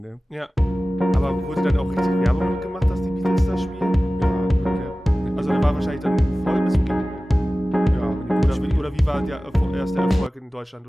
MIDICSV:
0, 0, Header, 1, 3, 480
1, 0, Start_track
1, 0, Tempo, 560748
1, 496, Time_signature, 4, 2, 24, 8
1, 8787, End_track
2, 0, Start_track
2, 0, Title_t, "Reed electric piano"
2, 0, Program_c, 0, 4
2, 489, Note_on_c, 0, 54, 69
2, 492, Note_on_c, 0, 61, 60
2, 495, Note_on_c, 0, 65, 63
2, 498, Note_on_c, 0, 70, 74
2, 832, Note_off_c, 0, 54, 0
2, 834, Note_off_c, 0, 61, 0
2, 835, Note_off_c, 0, 65, 0
2, 837, Note_off_c, 0, 70, 0
2, 861, Note_on_c, 0, 54, 77
2, 864, Note_on_c, 0, 61, 70
2, 866, Note_on_c, 0, 65, 69
2, 869, Note_on_c, 0, 70, 85
2, 1072, Note_off_c, 0, 54, 0
2, 1074, Note_off_c, 0, 61, 0
2, 1075, Note_off_c, 0, 65, 0
2, 1076, Note_off_c, 0, 70, 0
2, 1098, Note_on_c, 0, 54, 66
2, 1101, Note_on_c, 0, 61, 58
2, 1104, Note_on_c, 0, 65, 59
2, 1106, Note_on_c, 0, 70, 73
2, 1177, Note_off_c, 0, 54, 0
2, 1179, Note_off_c, 0, 61, 0
2, 1181, Note_off_c, 0, 65, 0
2, 1182, Note_off_c, 0, 70, 0
2, 1339, Note_on_c, 0, 54, 77
2, 1342, Note_on_c, 0, 61, 73
2, 1345, Note_on_c, 0, 65, 71
2, 1348, Note_on_c, 0, 70, 84
2, 1665, Note_off_c, 0, 54, 0
2, 1667, Note_off_c, 0, 61, 0
2, 1669, Note_off_c, 0, 65, 0
2, 1670, Note_off_c, 0, 70, 0
2, 1686, Note_on_c, 0, 54, 83
2, 1689, Note_on_c, 0, 61, 78
2, 1692, Note_on_c, 0, 65, 78
2, 1695, Note_on_c, 0, 70, 91
2, 2031, Note_off_c, 0, 54, 0
2, 2032, Note_off_c, 0, 61, 0
2, 2034, Note_off_c, 0, 65, 0
2, 2035, Note_off_c, 0, 70, 0
2, 2057, Note_on_c, 0, 54, 85
2, 2060, Note_on_c, 0, 61, 74
2, 2062, Note_on_c, 0, 65, 76
2, 2066, Note_on_c, 0, 70, 89
2, 2137, Note_off_c, 0, 54, 0
2, 2138, Note_off_c, 0, 61, 0
2, 2140, Note_off_c, 0, 65, 0
2, 2141, Note_off_c, 0, 70, 0
2, 2407, Note_on_c, 0, 54, 65
2, 2410, Note_on_c, 0, 61, 61
2, 2413, Note_on_c, 0, 65, 63
2, 2416, Note_on_c, 0, 70, 72
2, 2751, Note_off_c, 0, 54, 0
2, 2753, Note_off_c, 0, 61, 0
2, 2754, Note_off_c, 0, 65, 0
2, 2756, Note_off_c, 0, 70, 0
2, 2780, Note_on_c, 0, 54, 78
2, 2781, Note_on_c, 0, 61, 70
2, 2785, Note_on_c, 0, 65, 71
2, 2788, Note_on_c, 0, 70, 84
2, 2992, Note_off_c, 0, 54, 0
2, 2993, Note_off_c, 0, 61, 0
2, 2994, Note_off_c, 0, 65, 0
2, 2996, Note_off_c, 0, 70, 0
2, 3017, Note_on_c, 0, 54, 65
2, 3021, Note_on_c, 0, 61, 57
2, 3024, Note_on_c, 0, 65, 57
2, 3027, Note_on_c, 0, 70, 71
2, 3097, Note_off_c, 0, 54, 0
2, 3099, Note_off_c, 0, 61, 0
2, 3100, Note_off_c, 0, 65, 0
2, 3102, Note_off_c, 0, 70, 0
2, 3260, Note_on_c, 0, 54, 77
2, 3264, Note_on_c, 0, 61, 69
2, 3267, Note_on_c, 0, 65, 69
2, 3269, Note_on_c, 0, 70, 85
2, 3586, Note_off_c, 0, 54, 0
2, 3588, Note_off_c, 0, 61, 0
2, 3589, Note_off_c, 0, 65, 0
2, 3591, Note_off_c, 0, 70, 0
2, 3608, Note_on_c, 0, 54, 83
2, 3612, Note_on_c, 0, 61, 73
2, 3614, Note_on_c, 0, 65, 79
2, 3618, Note_on_c, 0, 70, 93
2, 3952, Note_off_c, 0, 54, 0
2, 3954, Note_off_c, 0, 61, 0
2, 3955, Note_off_c, 0, 65, 0
2, 3956, Note_off_c, 0, 70, 0
2, 3983, Note_on_c, 0, 54, 86
2, 3985, Note_on_c, 0, 61, 75
2, 3988, Note_on_c, 0, 65, 74
2, 3991, Note_on_c, 0, 70, 90
2, 4060, Note_off_c, 0, 54, 0
2, 4061, Note_off_c, 0, 61, 0
2, 4062, Note_off_c, 0, 65, 0
2, 4064, Note_off_c, 0, 70, 0
2, 4332, Note_on_c, 0, 54, 69
2, 4336, Note_on_c, 0, 60, 63
2, 4338, Note_on_c, 0, 63, 61
2, 4342, Note_on_c, 0, 68, 76
2, 4674, Note_off_c, 0, 54, 0
2, 4676, Note_off_c, 0, 60, 0
2, 4677, Note_off_c, 0, 63, 0
2, 4678, Note_off_c, 0, 68, 0
2, 4702, Note_on_c, 0, 54, 77
2, 4705, Note_on_c, 0, 60, 73
2, 4708, Note_on_c, 0, 63, 70
2, 4711, Note_on_c, 0, 68, 87
2, 4913, Note_off_c, 0, 54, 0
2, 4914, Note_off_c, 0, 60, 0
2, 4916, Note_off_c, 0, 63, 0
2, 4918, Note_off_c, 0, 68, 0
2, 4943, Note_on_c, 0, 54, 66
2, 4946, Note_on_c, 0, 60, 59
2, 4948, Note_on_c, 0, 63, 63
2, 4952, Note_on_c, 0, 68, 71
2, 5020, Note_off_c, 0, 54, 0
2, 5021, Note_off_c, 0, 60, 0
2, 5022, Note_off_c, 0, 63, 0
2, 5024, Note_off_c, 0, 68, 0
2, 5179, Note_on_c, 0, 54, 79
2, 5182, Note_on_c, 0, 60, 75
2, 5185, Note_on_c, 0, 63, 73
2, 5187, Note_on_c, 0, 68, 86
2, 5505, Note_off_c, 0, 54, 0
2, 5507, Note_off_c, 0, 60, 0
2, 5508, Note_off_c, 0, 63, 0
2, 5510, Note_off_c, 0, 68, 0
2, 5530, Note_on_c, 0, 54, 86
2, 5533, Note_on_c, 0, 60, 75
2, 5537, Note_on_c, 0, 63, 78
2, 5538, Note_on_c, 0, 68, 93
2, 5873, Note_off_c, 0, 54, 0
2, 5874, Note_off_c, 0, 60, 0
2, 5876, Note_off_c, 0, 63, 0
2, 5877, Note_off_c, 0, 68, 0
2, 5900, Note_on_c, 0, 54, 84
2, 5903, Note_on_c, 0, 60, 74
2, 5906, Note_on_c, 0, 63, 76
2, 5908, Note_on_c, 0, 68, 93
2, 5979, Note_off_c, 0, 54, 0
2, 5980, Note_off_c, 0, 60, 0
2, 5981, Note_off_c, 0, 63, 0
2, 5983, Note_off_c, 0, 68, 0
2, 6249, Note_on_c, 0, 54, 68
2, 6252, Note_on_c, 0, 60, 64
2, 6256, Note_on_c, 0, 63, 65
2, 6258, Note_on_c, 0, 68, 78
2, 6592, Note_off_c, 0, 54, 0
2, 6594, Note_off_c, 0, 60, 0
2, 6596, Note_off_c, 0, 63, 0
2, 6597, Note_off_c, 0, 68, 0
2, 6619, Note_on_c, 0, 54, 77
2, 6622, Note_on_c, 0, 60, 71
2, 6625, Note_on_c, 0, 63, 69
2, 6628, Note_on_c, 0, 68, 86
2, 6831, Note_off_c, 0, 54, 0
2, 6833, Note_off_c, 0, 60, 0
2, 6834, Note_off_c, 0, 63, 0
2, 6836, Note_off_c, 0, 68, 0
2, 6860, Note_on_c, 0, 54, 65
2, 6862, Note_on_c, 0, 60, 60
2, 6865, Note_on_c, 0, 63, 61
2, 6868, Note_on_c, 0, 68, 75
2, 6938, Note_off_c, 0, 54, 0
2, 6940, Note_off_c, 0, 60, 0
2, 6941, Note_off_c, 0, 63, 0
2, 6942, Note_off_c, 0, 68, 0
2, 7101, Note_on_c, 0, 54, 77
2, 7104, Note_on_c, 0, 60, 69
2, 7107, Note_on_c, 0, 63, 75
2, 7110, Note_on_c, 0, 68, 90
2, 7426, Note_off_c, 0, 54, 0
2, 7428, Note_off_c, 0, 60, 0
2, 7430, Note_off_c, 0, 63, 0
2, 7431, Note_off_c, 0, 68, 0
2, 7818, Note_on_c, 0, 54, 70
2, 7821, Note_on_c, 0, 60, 64
2, 7824, Note_on_c, 0, 63, 62
2, 7826, Note_on_c, 0, 68, 76
2, 7898, Note_off_c, 0, 54, 0
2, 7899, Note_off_c, 0, 60, 0
2, 7900, Note_off_c, 0, 63, 0
2, 7901, Note_off_c, 0, 68, 0
2, 8168, Note_on_c, 0, 54, 68
2, 8171, Note_on_c, 0, 61, 66
2, 8173, Note_on_c, 0, 65, 65
2, 8177, Note_on_c, 0, 70, 77
2, 8512, Note_off_c, 0, 54, 0
2, 8513, Note_off_c, 0, 61, 0
2, 8514, Note_off_c, 0, 65, 0
2, 8516, Note_off_c, 0, 70, 0
2, 8540, Note_on_c, 0, 54, 78
2, 8543, Note_on_c, 0, 61, 71
2, 8546, Note_on_c, 0, 65, 72
2, 8550, Note_on_c, 0, 70, 87
2, 8752, Note_off_c, 0, 54, 0
2, 8754, Note_off_c, 0, 61, 0
2, 8755, Note_off_c, 0, 65, 0
2, 8757, Note_off_c, 0, 70, 0
2, 8787, End_track
3, 0, Start_track
3, 0, Title_t, "Drums"
3, 494, Note_on_c, 9, 36, 98
3, 580, Note_off_c, 9, 36, 0
3, 974, Note_on_c, 9, 36, 107
3, 1060, Note_off_c, 9, 36, 0
3, 1454, Note_on_c, 9, 36, 104
3, 1540, Note_off_c, 9, 36, 0
3, 1934, Note_on_c, 9, 36, 102
3, 2020, Note_off_c, 9, 36, 0
3, 2414, Note_on_c, 9, 36, 106
3, 2500, Note_off_c, 9, 36, 0
3, 2894, Note_on_c, 9, 36, 109
3, 2980, Note_off_c, 9, 36, 0
3, 3374, Note_on_c, 9, 36, 111
3, 3460, Note_off_c, 9, 36, 0
3, 3614, Note_on_c, 9, 36, 55
3, 3700, Note_off_c, 9, 36, 0
3, 3855, Note_on_c, 9, 36, 106
3, 3940, Note_off_c, 9, 36, 0
3, 4335, Note_on_c, 9, 36, 105
3, 4420, Note_off_c, 9, 36, 0
3, 4815, Note_on_c, 9, 36, 115
3, 4900, Note_off_c, 9, 36, 0
3, 5295, Note_on_c, 9, 36, 111
3, 5380, Note_off_c, 9, 36, 0
3, 5774, Note_on_c, 9, 36, 109
3, 5860, Note_off_c, 9, 36, 0
3, 6254, Note_on_c, 9, 36, 103
3, 6340, Note_off_c, 9, 36, 0
3, 6734, Note_on_c, 9, 36, 113
3, 6820, Note_off_c, 9, 36, 0
3, 7214, Note_on_c, 9, 36, 111
3, 7300, Note_off_c, 9, 36, 0
3, 7455, Note_on_c, 9, 36, 54
3, 7540, Note_off_c, 9, 36, 0
3, 7695, Note_on_c, 9, 36, 108
3, 7781, Note_off_c, 9, 36, 0
3, 8174, Note_on_c, 9, 36, 108
3, 8260, Note_off_c, 9, 36, 0
3, 8651, Note_on_c, 9, 38, 96
3, 8654, Note_on_c, 9, 36, 106
3, 8737, Note_off_c, 9, 38, 0
3, 8740, Note_off_c, 9, 36, 0
3, 8787, End_track
0, 0, End_of_file